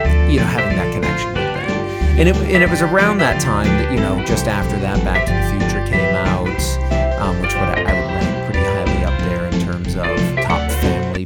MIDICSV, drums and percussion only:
0, 0, Header, 1, 2, 480
1, 0, Start_track
1, 0, Key_signature, 0, "major"
1, 0, Tempo, 326442
1, 68, Time_signature, 4, 2, 24, 8
1, 16438, End_track
2, 0, Start_track
2, 0, Title_t, "Drums"
2, 65, Note_on_c, 9, 46, 44
2, 67, Note_on_c, 9, 36, 31
2, 212, Note_off_c, 9, 46, 0
2, 214, Note_off_c, 9, 36, 0
2, 548, Note_on_c, 9, 38, 71
2, 548, Note_on_c, 9, 42, 52
2, 695, Note_off_c, 9, 38, 0
2, 695, Note_off_c, 9, 42, 0
2, 853, Note_on_c, 9, 46, 39
2, 1000, Note_off_c, 9, 46, 0
2, 1028, Note_on_c, 9, 36, 33
2, 1028, Note_on_c, 9, 46, 44
2, 1175, Note_off_c, 9, 36, 0
2, 1175, Note_off_c, 9, 46, 0
2, 1508, Note_on_c, 9, 38, 67
2, 1508, Note_on_c, 9, 42, 53
2, 1655, Note_off_c, 9, 38, 0
2, 1655, Note_off_c, 9, 42, 0
2, 1810, Note_on_c, 9, 46, 40
2, 1957, Note_off_c, 9, 46, 0
2, 1992, Note_on_c, 9, 36, 31
2, 1993, Note_on_c, 9, 46, 43
2, 2139, Note_off_c, 9, 36, 0
2, 2140, Note_off_c, 9, 46, 0
2, 2473, Note_on_c, 9, 38, 66
2, 2473, Note_on_c, 9, 42, 50
2, 2620, Note_off_c, 9, 38, 0
2, 2620, Note_off_c, 9, 42, 0
2, 2777, Note_on_c, 9, 46, 35
2, 2924, Note_off_c, 9, 46, 0
2, 2955, Note_on_c, 9, 36, 34
2, 2956, Note_on_c, 9, 46, 48
2, 3102, Note_off_c, 9, 36, 0
2, 3103, Note_off_c, 9, 46, 0
2, 3435, Note_on_c, 9, 38, 72
2, 3435, Note_on_c, 9, 42, 55
2, 3582, Note_off_c, 9, 38, 0
2, 3582, Note_off_c, 9, 42, 0
2, 3914, Note_on_c, 9, 36, 36
2, 3916, Note_on_c, 9, 46, 49
2, 4061, Note_off_c, 9, 36, 0
2, 4063, Note_off_c, 9, 46, 0
2, 4395, Note_on_c, 9, 38, 66
2, 4395, Note_on_c, 9, 42, 53
2, 4542, Note_off_c, 9, 38, 0
2, 4542, Note_off_c, 9, 42, 0
2, 4687, Note_on_c, 9, 46, 39
2, 4834, Note_off_c, 9, 46, 0
2, 4865, Note_on_c, 9, 46, 45
2, 4869, Note_on_c, 9, 36, 33
2, 5012, Note_off_c, 9, 46, 0
2, 5016, Note_off_c, 9, 36, 0
2, 5350, Note_on_c, 9, 38, 66
2, 5350, Note_on_c, 9, 42, 55
2, 5497, Note_off_c, 9, 38, 0
2, 5497, Note_off_c, 9, 42, 0
2, 5831, Note_on_c, 9, 36, 32
2, 5832, Note_on_c, 9, 46, 45
2, 5978, Note_off_c, 9, 36, 0
2, 5979, Note_off_c, 9, 46, 0
2, 6312, Note_on_c, 9, 38, 66
2, 6312, Note_on_c, 9, 42, 52
2, 6459, Note_off_c, 9, 38, 0
2, 6459, Note_off_c, 9, 42, 0
2, 6611, Note_on_c, 9, 46, 39
2, 6758, Note_off_c, 9, 46, 0
2, 6790, Note_on_c, 9, 36, 33
2, 6790, Note_on_c, 9, 46, 46
2, 6937, Note_off_c, 9, 36, 0
2, 6937, Note_off_c, 9, 46, 0
2, 7269, Note_on_c, 9, 38, 63
2, 7269, Note_on_c, 9, 42, 53
2, 7416, Note_off_c, 9, 38, 0
2, 7416, Note_off_c, 9, 42, 0
2, 7569, Note_on_c, 9, 46, 41
2, 7716, Note_off_c, 9, 46, 0
2, 7748, Note_on_c, 9, 46, 43
2, 7750, Note_on_c, 9, 36, 33
2, 7895, Note_off_c, 9, 46, 0
2, 7897, Note_off_c, 9, 36, 0
2, 8233, Note_on_c, 9, 38, 68
2, 8233, Note_on_c, 9, 42, 57
2, 8380, Note_off_c, 9, 38, 0
2, 8380, Note_off_c, 9, 42, 0
2, 8713, Note_on_c, 9, 36, 36
2, 8714, Note_on_c, 9, 46, 47
2, 8860, Note_off_c, 9, 36, 0
2, 8861, Note_off_c, 9, 46, 0
2, 9195, Note_on_c, 9, 38, 69
2, 9195, Note_on_c, 9, 42, 53
2, 9342, Note_off_c, 9, 38, 0
2, 9342, Note_off_c, 9, 42, 0
2, 9498, Note_on_c, 9, 46, 41
2, 9645, Note_off_c, 9, 46, 0
2, 9677, Note_on_c, 9, 36, 33
2, 9683, Note_on_c, 9, 46, 48
2, 9824, Note_off_c, 9, 36, 0
2, 9830, Note_off_c, 9, 46, 0
2, 10161, Note_on_c, 9, 38, 68
2, 10161, Note_on_c, 9, 42, 56
2, 10308, Note_off_c, 9, 38, 0
2, 10308, Note_off_c, 9, 42, 0
2, 10457, Note_on_c, 9, 46, 38
2, 10604, Note_off_c, 9, 46, 0
2, 10633, Note_on_c, 9, 46, 46
2, 10635, Note_on_c, 9, 36, 35
2, 10780, Note_off_c, 9, 46, 0
2, 10782, Note_off_c, 9, 36, 0
2, 11271, Note_on_c, 9, 43, 55
2, 11418, Note_off_c, 9, 43, 0
2, 11432, Note_on_c, 9, 43, 83
2, 11579, Note_off_c, 9, 43, 0
2, 11593, Note_on_c, 9, 36, 76
2, 11595, Note_on_c, 9, 49, 76
2, 11740, Note_off_c, 9, 36, 0
2, 11742, Note_off_c, 9, 49, 0
2, 12072, Note_on_c, 9, 36, 25
2, 12072, Note_on_c, 9, 38, 69
2, 12072, Note_on_c, 9, 44, 55
2, 12072, Note_on_c, 9, 51, 73
2, 12219, Note_off_c, 9, 36, 0
2, 12219, Note_off_c, 9, 38, 0
2, 12219, Note_off_c, 9, 44, 0
2, 12219, Note_off_c, 9, 51, 0
2, 12552, Note_on_c, 9, 36, 22
2, 12554, Note_on_c, 9, 51, 61
2, 12699, Note_off_c, 9, 36, 0
2, 12701, Note_off_c, 9, 51, 0
2, 13031, Note_on_c, 9, 36, 26
2, 13035, Note_on_c, 9, 38, 69
2, 13035, Note_on_c, 9, 44, 56
2, 13035, Note_on_c, 9, 51, 71
2, 13178, Note_off_c, 9, 36, 0
2, 13182, Note_off_c, 9, 38, 0
2, 13182, Note_off_c, 9, 44, 0
2, 13182, Note_off_c, 9, 51, 0
2, 13338, Note_on_c, 9, 51, 51
2, 13485, Note_off_c, 9, 51, 0
2, 13513, Note_on_c, 9, 36, 21
2, 13516, Note_on_c, 9, 51, 61
2, 13660, Note_off_c, 9, 36, 0
2, 13663, Note_off_c, 9, 51, 0
2, 13993, Note_on_c, 9, 36, 21
2, 13996, Note_on_c, 9, 38, 71
2, 13996, Note_on_c, 9, 44, 50
2, 13996, Note_on_c, 9, 51, 69
2, 14140, Note_off_c, 9, 36, 0
2, 14143, Note_off_c, 9, 38, 0
2, 14143, Note_off_c, 9, 44, 0
2, 14143, Note_off_c, 9, 51, 0
2, 14297, Note_on_c, 9, 51, 48
2, 14444, Note_off_c, 9, 51, 0
2, 14473, Note_on_c, 9, 36, 21
2, 14474, Note_on_c, 9, 51, 60
2, 14620, Note_off_c, 9, 36, 0
2, 14621, Note_off_c, 9, 51, 0
2, 14953, Note_on_c, 9, 36, 25
2, 14957, Note_on_c, 9, 38, 75
2, 14957, Note_on_c, 9, 44, 66
2, 14957, Note_on_c, 9, 51, 76
2, 15100, Note_off_c, 9, 36, 0
2, 15104, Note_off_c, 9, 38, 0
2, 15104, Note_off_c, 9, 44, 0
2, 15104, Note_off_c, 9, 51, 0
2, 15434, Note_on_c, 9, 36, 24
2, 15437, Note_on_c, 9, 51, 63
2, 15581, Note_off_c, 9, 36, 0
2, 15584, Note_off_c, 9, 51, 0
2, 15912, Note_on_c, 9, 36, 24
2, 15916, Note_on_c, 9, 38, 71
2, 15916, Note_on_c, 9, 44, 62
2, 15916, Note_on_c, 9, 51, 70
2, 16059, Note_off_c, 9, 36, 0
2, 16063, Note_off_c, 9, 38, 0
2, 16063, Note_off_c, 9, 44, 0
2, 16063, Note_off_c, 9, 51, 0
2, 16214, Note_on_c, 9, 51, 47
2, 16361, Note_off_c, 9, 51, 0
2, 16391, Note_on_c, 9, 36, 26
2, 16393, Note_on_c, 9, 51, 64
2, 16438, Note_off_c, 9, 36, 0
2, 16438, Note_off_c, 9, 51, 0
2, 16438, End_track
0, 0, End_of_file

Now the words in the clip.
you know, having that connection with then. And it and it was around that time that, you know, just after that Back to the Future came out, um, which would I would rank pretty highly up there in terms of top family